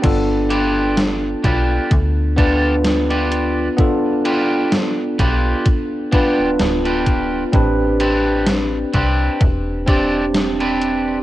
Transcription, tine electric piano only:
X:1
M:4/4
L:1/8
Q:"Swing 16ths" 1/4=64
K:Gmix
V:1 name="Tine electric piano"
[B,DFA]4- [B,DFA] [B,DFB]3 | [B,DFA]4- [B,DFA] [B,DFB]3 | [CDGB]4- [CDGB] [CDG]3 |]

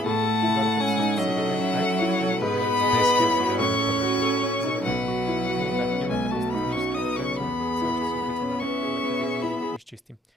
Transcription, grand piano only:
X:1
M:6/8
L:1/16
Q:3/8=49
K:E
V:1 name="Grand piano"
A,, A E A C D C A C A E A | G,, B G B E F A,, A F A C D | B,,, F E F B, C B,,, F D F B, C | E,, G E G B, C B, G B, G E G |]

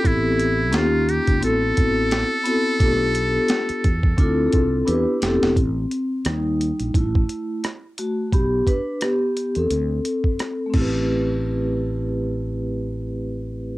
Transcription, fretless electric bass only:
X:1
M:4/4
L:1/16
Q:"Swing 16ths" 1/4=87
K:Am
V:1 name="Fretless electric bass" clef=bass
A,,,4 ^D,,3 ^C,, A,,,2 A,,,3 z3 | B,,,4 z2 E,,2 D,,2 C,,2 E,, z F,,, E,,, | A,,,2 z2 ^D,,3 ^A,,, =A,,,2 z6 | B,,,2 z4 z E,, D,,2 z4 A,,,2- |
A,,,16 |]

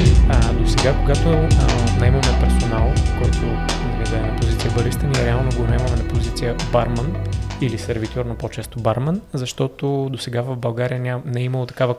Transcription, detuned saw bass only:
X:1
M:4/4
L:1/16
Q:1/4=165
K:Em
V:1 name="Detuned saw bass" clef=bass
E,,,8- E,,,3 G,,,4- G,,,- | G,,,3 F,,,4 z B,,,4 E,,,4 | E,,,8- E,,,3 G,,,4- G,,,- | G,,,3 F,,,4 z B,,,2 A,,,4- A,,, E,,, |
E,,,8- E,,,3 G,,,4- G,,,- | G,,,3 F,,,4 z B,,,4 E,,,4 | E,,,8- E,,,3 G,,,4- G,,,- | G,,,3 F,,,4 z B,,,4 E,,,4 |]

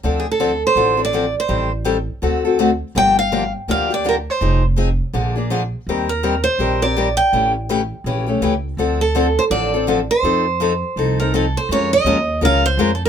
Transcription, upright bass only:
X:1
M:4/4
L:1/8
Q:"Swing" 1/4=165
K:Dm
V:1 name="Upright bass" clef=bass
D,,4 A,,,4 | A,,,4 D,,4 | G,,,4 D,,4 | F,,,4 B,,,4 |
_E,,4 B,,,4 | A,,,4 B,,,2 ^C,,2 | D,,4 A,,,4 | F,,4 C,,4 |
[K:Bbm] F,,2 E,,2 D,,2 F,,2 |]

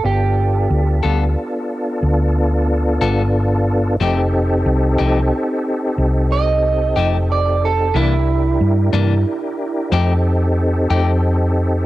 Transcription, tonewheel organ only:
X:1
M:12/8
L:1/8
Q:3/8=61
K:F
V:1 name="Tonewheel organ"
[=B,DFA]12 | [C_EGA]12 | [DEGB]6 [C_EGA]6 |]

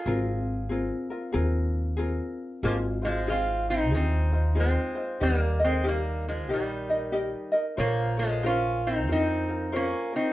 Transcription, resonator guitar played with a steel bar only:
X:1
M:4/4
L:1/8
Q:"Swing" 1/4=93
K:Ab
V:1 name="Resonator guitar played with a steel bar"
[FA]6 z2 | [F,B,] [F,A,] [CF] [CE] [CE]2 [A,C]2 | [G,B,] [A,C] [G,B,] [F,A,] [E,G,]3 z | [F,B,] [F,A,] [DF] [CE] [CE]2 [B,D] [CE] |]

